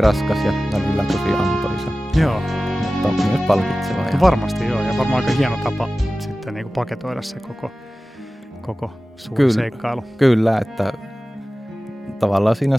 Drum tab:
HH |xxxxxx|xxxxxx|xxxxxx|------|
SD |---o--|---o--|---o--|------|
BD |o-----|o-----|o----o|------|

HH |------|------|
SD |------|------|
BD |------|------|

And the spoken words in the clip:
raskas ja välillä tosi antoisa, Joo, mutta myös palkitseva. Ja no varmasti joo. Ja varmaan aika hieno tapa sitten niin kuin paketoida se koko, koko suuri Kyllä. seikkailu. Kyllä, että tavallaan siinä